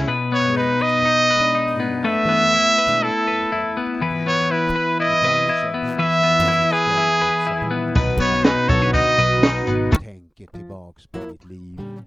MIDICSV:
0, 0, Header, 1, 6, 480
1, 0, Start_track
1, 0, Tempo, 492611
1, 70, Time_signature, 4, 2, 24, 8
1, 9708, End_track
2, 0, Start_track
2, 0, Title_t, "Trumpet"
2, 0, Program_c, 0, 56
2, 325, Note_on_c, 0, 73, 95
2, 542, Note_off_c, 0, 73, 0
2, 560, Note_on_c, 0, 71, 93
2, 799, Note_on_c, 0, 75, 114
2, 814, Note_off_c, 0, 71, 0
2, 1756, Note_off_c, 0, 75, 0
2, 1996, Note_on_c, 0, 76, 120
2, 2956, Note_on_c, 0, 69, 95
2, 2971, Note_off_c, 0, 76, 0
2, 3675, Note_off_c, 0, 69, 0
2, 4160, Note_on_c, 0, 73, 99
2, 4396, Note_on_c, 0, 71, 90
2, 4411, Note_off_c, 0, 73, 0
2, 4867, Note_off_c, 0, 71, 0
2, 4873, Note_on_c, 0, 75, 108
2, 5554, Note_off_c, 0, 75, 0
2, 5835, Note_on_c, 0, 76, 110
2, 6556, Note_on_c, 0, 68, 105
2, 6570, Note_off_c, 0, 76, 0
2, 7514, Note_off_c, 0, 68, 0
2, 7991, Note_on_c, 0, 73, 98
2, 8230, Note_on_c, 0, 71, 92
2, 8244, Note_off_c, 0, 73, 0
2, 8464, Note_on_c, 0, 73, 98
2, 8479, Note_off_c, 0, 71, 0
2, 8699, Note_off_c, 0, 73, 0
2, 8705, Note_on_c, 0, 75, 103
2, 9388, Note_off_c, 0, 75, 0
2, 9708, End_track
3, 0, Start_track
3, 0, Title_t, "Clean electric guitar"
3, 0, Program_c, 1, 27
3, 0, Note_on_c, 1, 61, 63
3, 0, Note_on_c, 1, 64, 52
3, 75, Note_on_c, 1, 47, 72
3, 80, Note_on_c, 1, 71, 67
3, 119, Note_off_c, 1, 61, 0
3, 121, Note_off_c, 1, 64, 0
3, 312, Note_on_c, 1, 59, 62
3, 550, Note_on_c, 1, 63, 59
3, 786, Note_off_c, 1, 71, 0
3, 790, Note_on_c, 1, 71, 72
3, 1015, Note_off_c, 1, 63, 0
3, 1027, Note_on_c, 1, 63, 66
3, 1266, Note_off_c, 1, 71, 0
3, 1270, Note_on_c, 1, 71, 72
3, 1498, Note_off_c, 1, 63, 0
3, 1510, Note_on_c, 1, 63, 68
3, 1748, Note_off_c, 1, 59, 0
3, 1752, Note_on_c, 1, 59, 59
3, 1992, Note_on_c, 1, 57, 79
3, 1993, Note_off_c, 1, 71, 0
3, 1995, Note_off_c, 1, 47, 0
3, 1997, Note_on_c, 1, 71, 60
3, 2040, Note_off_c, 1, 63, 0
3, 2225, Note_off_c, 1, 59, 0
3, 2229, Note_on_c, 1, 59, 63
3, 2471, Note_on_c, 1, 64, 61
3, 2708, Note_off_c, 1, 71, 0
3, 2712, Note_on_c, 1, 71, 72
3, 2947, Note_off_c, 1, 64, 0
3, 2950, Note_on_c, 1, 64, 68
3, 3187, Note_off_c, 1, 71, 0
3, 3191, Note_on_c, 1, 71, 65
3, 3428, Note_off_c, 1, 64, 0
3, 3431, Note_on_c, 1, 64, 72
3, 3669, Note_off_c, 1, 59, 0
3, 3673, Note_on_c, 1, 59, 58
3, 3913, Note_off_c, 1, 57, 0
3, 3913, Note_on_c, 1, 52, 76
3, 3917, Note_off_c, 1, 71, 0
3, 3920, Note_on_c, 1, 71, 63
3, 4153, Note_off_c, 1, 59, 0
3, 4157, Note_on_c, 1, 59, 62
3, 4392, Note_off_c, 1, 64, 0
3, 4396, Note_on_c, 1, 64, 61
3, 4630, Note_off_c, 1, 71, 0
3, 4634, Note_on_c, 1, 71, 69
3, 4861, Note_off_c, 1, 64, 0
3, 4872, Note_on_c, 1, 64, 66
3, 5107, Note_off_c, 1, 71, 0
3, 5110, Note_on_c, 1, 71, 74
3, 5342, Note_off_c, 1, 64, 0
3, 5353, Note_on_c, 1, 64, 75
3, 5590, Note_off_c, 1, 59, 0
3, 5594, Note_on_c, 1, 59, 58
3, 5821, Note_off_c, 1, 52, 0
3, 5833, Note_on_c, 1, 52, 83
3, 5836, Note_off_c, 1, 71, 0
3, 5840, Note_on_c, 1, 71, 64
3, 6070, Note_off_c, 1, 59, 0
3, 6073, Note_on_c, 1, 59, 61
3, 6304, Note_off_c, 1, 64, 0
3, 6315, Note_on_c, 1, 64, 65
3, 6549, Note_off_c, 1, 71, 0
3, 6553, Note_on_c, 1, 71, 69
3, 6783, Note_off_c, 1, 64, 0
3, 6795, Note_on_c, 1, 64, 64
3, 7028, Note_off_c, 1, 71, 0
3, 7032, Note_on_c, 1, 71, 75
3, 7264, Note_off_c, 1, 64, 0
3, 7276, Note_on_c, 1, 64, 65
3, 7506, Note_off_c, 1, 59, 0
3, 7510, Note_on_c, 1, 59, 60
3, 7752, Note_off_c, 1, 52, 0
3, 7752, Note_on_c, 1, 47, 73
3, 7753, Note_off_c, 1, 71, 0
3, 7757, Note_on_c, 1, 71, 64
3, 7802, Note_off_c, 1, 64, 0
3, 7989, Note_off_c, 1, 59, 0
3, 7993, Note_on_c, 1, 59, 64
3, 8231, Note_on_c, 1, 63, 64
3, 8470, Note_off_c, 1, 71, 0
3, 8473, Note_on_c, 1, 69, 74
3, 8595, Note_off_c, 1, 69, 0
3, 8595, Note_on_c, 1, 71, 52
3, 8700, Note_off_c, 1, 63, 0
3, 8711, Note_on_c, 1, 63, 70
3, 8941, Note_off_c, 1, 71, 0
3, 8953, Note_on_c, 1, 71, 76
3, 9179, Note_off_c, 1, 63, 0
3, 9191, Note_on_c, 1, 63, 74
3, 9423, Note_off_c, 1, 59, 0
3, 9427, Note_on_c, 1, 59, 57
3, 9670, Note_off_c, 1, 47, 0
3, 9671, Note_on_c, 1, 57, 82
3, 9673, Note_off_c, 1, 71, 0
3, 9677, Note_on_c, 1, 71, 61
3, 9708, Note_off_c, 1, 57, 0
3, 9708, Note_off_c, 1, 59, 0
3, 9708, Note_off_c, 1, 63, 0
3, 9708, Note_off_c, 1, 71, 0
3, 9708, End_track
4, 0, Start_track
4, 0, Title_t, "Twelve-string acoustic guitar"
4, 0, Program_c, 2, 25
4, 7748, Note_on_c, 2, 47, 86
4, 7754, Note_on_c, 2, 54, 89
4, 7759, Note_on_c, 2, 59, 92
4, 7762, Note_on_c, 2, 63, 107
4, 7768, Note_on_c, 2, 66, 82
4, 8092, Note_off_c, 2, 66, 0
4, 8104, Note_on_c, 2, 66, 57
4, 8106, Note_off_c, 2, 63, 0
4, 8110, Note_off_c, 2, 47, 0
4, 8112, Note_off_c, 2, 54, 0
4, 8115, Note_off_c, 2, 59, 0
4, 8118, Note_on_c, 2, 63, 52
4, 8131, Note_on_c, 2, 59, 43
4, 8461, Note_on_c, 2, 54, 71
4, 8463, Note_off_c, 2, 59, 0
4, 8467, Note_off_c, 2, 66, 0
4, 8471, Note_off_c, 2, 63, 0
4, 8475, Note_on_c, 2, 59, 57
4, 8483, Note_on_c, 2, 63, 68
4, 8493, Note_on_c, 2, 66, 73
4, 8929, Note_off_c, 2, 54, 0
4, 8940, Note_on_c, 2, 54, 60
4, 8946, Note_off_c, 2, 59, 0
4, 8946, Note_off_c, 2, 63, 0
4, 8949, Note_on_c, 2, 59, 53
4, 8957, Note_off_c, 2, 66, 0
4, 8957, Note_on_c, 2, 63, 61
4, 9171, Note_off_c, 2, 54, 0
4, 9183, Note_on_c, 2, 54, 66
4, 9185, Note_off_c, 2, 59, 0
4, 9191, Note_off_c, 2, 63, 0
4, 9197, Note_on_c, 2, 59, 55
4, 9203, Note_on_c, 2, 63, 57
4, 9209, Note_on_c, 2, 66, 69
4, 9652, Note_off_c, 2, 54, 0
4, 9656, Note_on_c, 2, 57, 71
4, 9660, Note_off_c, 2, 59, 0
4, 9664, Note_on_c, 2, 59, 84
4, 9665, Note_off_c, 2, 63, 0
4, 9669, Note_on_c, 2, 64, 90
4, 9670, Note_off_c, 2, 66, 0
4, 9674, Note_on_c, 2, 69, 97
4, 9708, Note_off_c, 2, 57, 0
4, 9708, Note_off_c, 2, 59, 0
4, 9708, Note_off_c, 2, 64, 0
4, 9708, Note_off_c, 2, 69, 0
4, 9708, End_track
5, 0, Start_track
5, 0, Title_t, "Picked electric bass"
5, 0, Program_c, 3, 34
5, 7754, Note_on_c, 3, 35, 104
5, 8323, Note_off_c, 3, 35, 0
5, 8473, Note_on_c, 3, 35, 96
5, 8778, Note_off_c, 3, 35, 0
5, 8948, Note_on_c, 3, 35, 88
5, 9356, Note_off_c, 3, 35, 0
5, 9431, Note_on_c, 3, 32, 96
5, 9634, Note_off_c, 3, 32, 0
5, 9672, Note_on_c, 3, 33, 111
5, 9708, Note_off_c, 3, 33, 0
5, 9708, End_track
6, 0, Start_track
6, 0, Title_t, "Drums"
6, 7750, Note_on_c, 9, 46, 87
6, 7753, Note_on_c, 9, 36, 106
6, 7848, Note_off_c, 9, 46, 0
6, 7850, Note_off_c, 9, 36, 0
6, 7991, Note_on_c, 9, 44, 80
6, 7992, Note_on_c, 9, 46, 73
6, 8088, Note_off_c, 9, 44, 0
6, 8089, Note_off_c, 9, 46, 0
6, 8226, Note_on_c, 9, 46, 72
6, 8230, Note_on_c, 9, 38, 124
6, 8231, Note_on_c, 9, 44, 68
6, 8324, Note_off_c, 9, 46, 0
6, 8328, Note_off_c, 9, 38, 0
6, 8329, Note_off_c, 9, 44, 0
6, 8467, Note_on_c, 9, 46, 67
6, 8468, Note_on_c, 9, 44, 71
6, 8470, Note_on_c, 9, 36, 108
6, 8565, Note_off_c, 9, 46, 0
6, 8566, Note_off_c, 9, 44, 0
6, 8567, Note_off_c, 9, 36, 0
6, 8708, Note_on_c, 9, 44, 72
6, 8708, Note_on_c, 9, 46, 84
6, 8710, Note_on_c, 9, 36, 91
6, 8805, Note_off_c, 9, 44, 0
6, 8805, Note_off_c, 9, 46, 0
6, 8807, Note_off_c, 9, 36, 0
6, 8948, Note_on_c, 9, 46, 67
6, 8949, Note_on_c, 9, 44, 68
6, 9045, Note_off_c, 9, 46, 0
6, 9046, Note_off_c, 9, 44, 0
6, 9186, Note_on_c, 9, 44, 65
6, 9189, Note_on_c, 9, 38, 111
6, 9192, Note_on_c, 9, 46, 93
6, 9283, Note_off_c, 9, 44, 0
6, 9287, Note_off_c, 9, 38, 0
6, 9289, Note_off_c, 9, 46, 0
6, 9423, Note_on_c, 9, 46, 78
6, 9424, Note_on_c, 9, 44, 63
6, 9521, Note_off_c, 9, 46, 0
6, 9522, Note_off_c, 9, 44, 0
6, 9665, Note_on_c, 9, 44, 66
6, 9666, Note_on_c, 9, 46, 91
6, 9669, Note_on_c, 9, 36, 112
6, 9708, Note_off_c, 9, 36, 0
6, 9708, Note_off_c, 9, 44, 0
6, 9708, Note_off_c, 9, 46, 0
6, 9708, End_track
0, 0, End_of_file